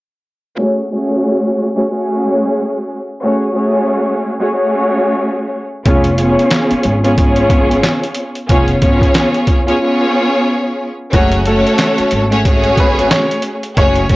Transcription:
0.57 0.88 A3 medium
0.57 0.88 C#4 medium
0.57 0.89 F#4 medium
0.57 0.89 G#4 medium
0.57 0.89 C#5 loud
0.91 1.69 A3 loud
0.91 1.69 C#4 medium
0.91 1.69 F#4 medium
0.91 1.69 G#4 medium
0.91 1.69 C#5 loud
1.75 1.89 A3 medium
1.75 1.89 C#4 medium
1.75 1.89 F#4 medium
1.75 1.90 G#4 medium
1.75 1.90 C#5 loud
1.90 2.97 A3 loud
1.90 2.97 C#4 medium
1.90 2.98 F#4 medium
1.90 2.98 G#4 loud
1.90 2.98 C#5 loud
3.22 3.53 A3 medium
3.22 3.53 C#4 medium
3.22 3.53 F#4 medium
3.22 3.53 G#4 medium
3.22 3.54 C#5 loud
3.54 4.32 A3 loud
3.54 4.32 C#4 medium
3.54 4.32 F#4 medium
3.54 4.33 G#4 medium
3.54 4.33 C#5 loud
4.39 4.53 A3 medium
4.39 4.53 C#4 medium
4.39 4.53 F#4 medium
4.39 4.54 G#4 medium
4.39 4.54 C#5 loud
4.54 5.61 A3 loud
4.54 5.61 C#4 medium
4.54 5.61 F#4 medium
4.54 5.62 G#4 medium
4.54 5.62 C#5 loud
5.85 6.34 F1 medium
5.85 6.16 B3 loud
5.85 6.16 C#4 medium
5.85 6.16 F4 medium
5.85 6.17 G#4 medium
5.85 6.17 C#5 loud
5.85 kick loud
5.85 closed hi-hat medium
6.04 closed hi-hat medium
6.18 6.96 B3 loud
6.18 6.96 C#4 loud
6.18 6.96 F4 medium
6.18 6.96 G#4 medium
6.18 6.96 C#5 loud
6.18 closed hi-hat medium
6.39 closed hi-hat medium
6.51 snare loud
6.51 clap medium
6.51 closed hi-hat medium
6.71 muted upright bass stroke soft
6.71 closed hi-hat medium
6.83 7.80 G#1 medium
6.83 closed hi-hat medium
7.03 7.16 B3 medium
7.03 7.16 C#4 medium
7.03 7.17 F4 medium
7.03 7.17 G#4 medium
7.03 7.17 C#5 medium
7.03 closed hi-hat soft
7.17 8.25 B3 loud
7.17 8.25 C#4 medium
7.17 8.25 F4 medium
7.17 8.25 G#4 loud
7.17 8.25 C#5 loud
7.17 kick medium
7.17 closed hi-hat medium
7.36 closed hi-hat soft
7.50 kick medium
7.50 closed hi-hat medium
7.71 closed hi-hat medium
7.83 snare loud
7.83 clap medium
7.83 closed hi-hat loud
8.04 closed hi-hat medium
8.15 closed hi-hat medium
8.35 closed hi-hat soft
8.49 8.80 F1 loud
8.49 8.80 B3 medium
8.49 8.80 C#4 medium
8.49 8.80 F4 medium
8.49 8.80 G#4 medium
8.49 8.81 C#5 loud
8.49 kick loud
8.49 closed hi-hat medium
8.68 closed hi-hat medium
8.81 9.00 G#1 medium
8.81 9.59 B3 loud
8.81 9.60 C#4 medium
8.81 9.60 F4 medium
8.81 9.60 G#4 medium
8.81 9.60 C#5 loud
8.81 kick medium
8.81 closed hi-hat medium
9.01 kick medium
9.01 closed hi-hat medium
9.14 snare loud
9.14 clap medium
9.14 closed hi-hat medium
9.34 closed hi-hat medium
9.47 kick medium
9.47 closed hi-hat medium
9.67 9.79 B3 medium
9.67 9.80 C#4 medium
9.67 9.80 F4 medium
9.67 9.80 G#4 medium
9.67 9.81 C#5 loud
9.67 closed hi-hat soft
9.80 10.88 B3 loud
9.80 10.88 C#4 loud
9.80 10.89 F4 medium
9.80 10.89 G#4 medium
9.80 10.89 C#5 loud
11.12 11.62 F#1 loud
11.12 11.44 F#3 medium
11.12 11.43 A3 medium
11.12 11.44 C#4 medium
11.12 11.44 F#4 medium
11.12 11.43 F#4 loud
11.12 11.44 G#4 medium
11.12 11.44 C#5 loud
11.12 kick loud
11.12 closed hi-hat medium
11.32 closed hi-hat medium
11.46 12.24 A3 loud
11.46 11.96 A3 medium
11.46 12.24 C#4 medium
11.46 12.24 F#4 loud
11.46 11.96 A4 medium
11.46 12.24 A4 medium
11.46 12.24 C#5 loud
11.46 closed hi-hat medium
11.67 closed hi-hat medium
11.78 snare loud
11.78 clap medium
11.78 closed hi-hat medium
11.98 muted upright bass stroke soft
11.98 closed hi-hat medium
12.11 13.07 G#1 medium
12.11 closed hi-hat medium
12.30 12.44 A3 medium
12.30 12.44 C#4 medium
12.30 12.44 F#4 medium
12.30 12.45 G#4 medium
12.30 12.45 C#5 loud
12.30 closed hi-hat soft
12.45 13.52 A3 loud
12.45 13.52 C#4 loud
12.45 13.53 F#4 medium
12.45 13.53 G#4 loud
12.45 13.53 C#5 loud
12.45 kick loud
12.45 closed hi-hat medium
12.64 closed hi-hat medium
12.77 13.09 B3 medium
12.77 13.09 B4 medium
12.77 kick medium
12.77 closed hi-hat medium
12.99 closed hi-hat medium
13.11 13.41 C#4 medium
13.11 13.41 C#5 medium
13.11 snare loud
13.11 clap medium
13.11 closed hi-hat loud
13.31 closed hi-hat medium
13.42 closed hi-hat medium
13.63 closed hi-hat soft
13.77 14.07 F#1 loud
13.77 14.08 A3 medium
13.77 14.08 C#4 medium
13.77 14.15 C#4 medium
13.77 14.08 F#4 medium
13.77 14.08 G#4 medium
13.77 14.15 C#5 loud
13.77 14.08 C#5 loud
13.77 kick loud
13.77 closed hi-hat medium
13.96 closed hi-hat medium
14.09 14.15 G#1 loud
14.09 14.15 A3 loud
14.09 14.15 C#4 medium
14.09 14.15 F#4 medium
14.09 14.15 G#4 medium
14.09 14.15 C#5 loud
14.09 kick medium
14.09 closed hi-hat medium

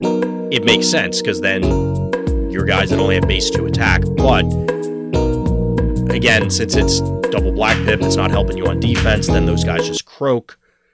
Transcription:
0.02 0.63 F#3 medium
0.02 0.64 B3 medium
0.02 0.64 D#4 medium
0.02 0.64 A#4 medium
0.02 shaker soft
0.22 cross-stick medium
0.22 shaker medium
0.66 1.57 F#3 medium
0.66 1.58 B3 medium
0.66 1.58 D#4 medium
0.66 1.58 A#4 medium
1.62 2.04 F#1 loud
1.62 2.83 F#3 medium
1.62 2.84 C#4 medium
1.62 2.84 E4 medium
1.62 1.71 G#4 medium
1.62 kick loud
1.62 shaker medium
1.71 2.88 A#4 medium
1.95 shaker soft
2.13 cross-stick loud
2.13 shaker medium
2.27 kick loud
2.27 shaker medium
2.59 2.84 E1 medium
2.59 shaker soft
2.78 cross-stick medium
2.78 shaker medium
2.90 3.31 F#1 loud
2.90 4.11 F#3 medium
2.90 4.11 C#4 medium
2.90 4.12 E4 medium
2.90 2.99 A4 medium
2.90 shaker medium
2.98 4.15 A#4 medium
3.22 kick medium
3.22 cross-stick medium
3.22 shaker medium
3.41 shaker medium
3.54 3.80 E1 medium
3.54 cross-stick medium
3.54 shaker medium
3.73 mid tom medium
3.86 4.12 F#1 medium
3.86 kick medium
3.86 mid tom medium
3.86 shaker medium
4.05 shaker medium
4.17 4.59 E1 loud
4.17 5.14 E3 medium
4.17 5.13 B3 medium
4.17 5.13 D#4 medium
4.17 5.15 G#4 medium
4.17 kick loud
4.17 shaker medium
4.50 shaker medium
4.68 cross-stick loud
4.68 shaker medium
4.83 shaker medium
5.13 5.40 B1 medium
5.13 6.34 F#3 medium
5.13 6.35 B3 medium
5.13 6.35 D#4 medium
5.13 6.35 A#4 loud
5.13 kick medium
5.13 shaker soft
5.33 shaker medium
5.46 5.87 A#1 medium
5.46 kick medium
5.46 shaker medium
5.77 kick medium
5.77 cross-stick medium
5.77 shaker medium
5.96 6.22 B1 medium
5.96 shaker medium
6.10 cross-stick medium
6.10 shaker medium
6.29 mid tom medium
6.41 cross-stick medium
6.41 mid tom medium
6.41 shaker medium
6.61 shaker medium
6.72 7.14 F#1 loud
6.72 7.94 F#3 medium
6.72 7.94 C#4 medium
6.72 7.95 E4 medium
6.72 6.82 G#4 medium
6.72 kick loud
6.72 shaker medium
6.81 7.98 A#4 medium
7.06 shaker medium
7.23 cross-stick loud
7.23 shaker medium
7.38 kick loud
7.38 shaker medium
7.69 7.95 E1 medium
7.69 clap medium
7.69 shaker soft
7.88 cross-stick loud
7.88 shaker medium
8.00 8.42 F#1 loud
8.00 9.21 F#3 medium
8.00 9.22 C#4 medium
8.00 9.22 E4 medium
8.00 9.23 A#4 medium
8.00 shaker medium
8.33 kick medium
8.33 cross-stick medium
8.33 shaker medium
8.52 shaker medium
8.65 8.91 E1 medium
8.65 cross-stick medium
8.65 shaker medium
8.84 mid tom loud
8.96 9.23 F#1 medium
8.96 kick loud
8.96 clap loud
8.96 mid tom medium
8.96 shaker medium
9.16 shaker medium
9.28 9.70 E1 loud
9.28 9.97 E3 medium
9.28 9.97 B3 medium
9.28 9.97 D#4 medium
9.28 9.97 G#4 medium
9.28 kick loud
9.28 shaker medium
9.61 shaker medium
9.79 cross-stick loud
9.79 shaker medium
9.93 shaker medium

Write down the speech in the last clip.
it makes sense because then your guys that only have base two attack. But again, since it's double black pip, it's not helping you on defense, then those guys just croak.